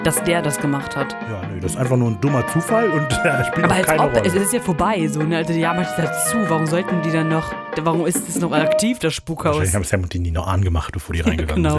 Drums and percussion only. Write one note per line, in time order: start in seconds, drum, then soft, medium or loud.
0.16 cowbell loud
0.16 high conga soft
0.16 claves medium
0.38 high conga soft
0.58 cowbell medium
0.58 high conga medium
0.58 claves medium
0.80 cowbell medium
0.80 high conga soft
1.01 cowbell loud
1.01 high conga medium
1.21 high conga loud
1.21 claves medium
1.42 cowbell medium
1.42 low conga medium
1.63 low conga loud
1.85 cowbell loud
1.85 high conga soft
1.85 claves medium
2.06 high conga soft
2.27 cowbell medium
2.27 high conga medium
2.48 cowbell medium
2.48 high conga soft
2.69 cowbell loud
2.69 high conga soft
2.69 low conga loud
2.69 claves medium
2.90 high conga soft
3.10 cowbell medium
3.10 high conga medium
3.32 cowbell medium
3.52 cowbell loud
3.52 high conga soft
3.52 claves medium
3.74 high conga soft
3.95 cowbell medium
3.95 high conga medium
3.95 claves medium
4.16 cowbell medium
4.16 high conga soft
4.37 cowbell loud
4.37 high conga soft
4.57 high conga soft
4.57 claves medium
4.78 cowbell medium
4.78 high conga medium
4.99 high conga medium
5.20 cowbell loud
5.20 high conga soft
5.20 claves medium
5.41 high conga soft
5.62 cowbell medium
5.62 high conga loud
5.83 cowbell medium
5.83 high conga soft
6.04 cowbell loud
6.04 high conga soft
6.04 low conga medium
6.04 claves medium
6.25 high conga soft
6.25 low conga medium
6.46 cowbell medium
6.46 high conga medium
6.67 cowbell medium
6.88 cowbell loud
6.88 claves medium
7.10 high conga soft
7.30 cowbell medium
7.30 high conga medium
7.30 claves medium
7.51 cowbell medium
7.51 high conga soft
7.73 cowbell loud
7.73 high conga soft
7.93 high bongo medium
7.93 high conga soft
7.93 claves medium
8.14 cowbell medium
8.14 low bongo medium
8.14 high conga medium
8.35 low bongo medium
8.35 high conga medium
8.56 low bongo loud
8.56 low conga loud
8.56 claves loud